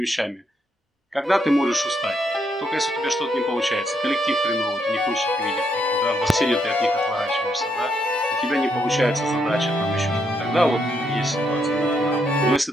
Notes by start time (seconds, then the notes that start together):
1.24 B4
1.40 C#5
1.71 D5
2.03 E5
2.35 G4
2.65 A4
2.96 A#4
3.28 B4
3.58 C#5
3.89 D5
4.82 C#5
4.97 F#5
5.12 G#5
5.28 B4
5.42 A4 A5
5.58 C#5
5.73 B4 B5
6.04 D5
6.21 A4
6.35 B4 E5
6.52 D5
6.65 C#5 F5
6.83 B4
6.97 C#5 F#5
7.14 D5
7.28 C#5 G#5
7.45 B4
7.59 A4 A5
7.75 G#4
7.91 A4
8.07 B4
8.23 C#5
8.38 D5
8.54 C#5 F#5
8.71 B2
8.86 C#3 B4
9.01 E5
9.17 D3 A4 D5
9.33 F#5
9.48 E3 G4 E5
9.80 G2
9.95 D5
10.11 A2 E5
10.26 G5
10.41 A#2 F#4 F#5
10.56 E5
10.73 B2 F#5
10.89 G5
11.03 C#3 F#5
11.19 E5
11.34 D3 B4 D5
11.49 C#5
11.66 D5
11.81 E5
11.97 F#5
12.12 G5
12.26 C#3 C#5 A5
12.42 F#4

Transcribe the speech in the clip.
вещами. Когда ты можешь устать? Только если у тебя что-то не получается, коллектив хреновый, ты не хочешь их видеть, как бы, да, в воскресенье ты от них отворачиваешься, да, у тебя не получается задача, там еще что-то, тогда вот есть ситуация не идти на работу. Но если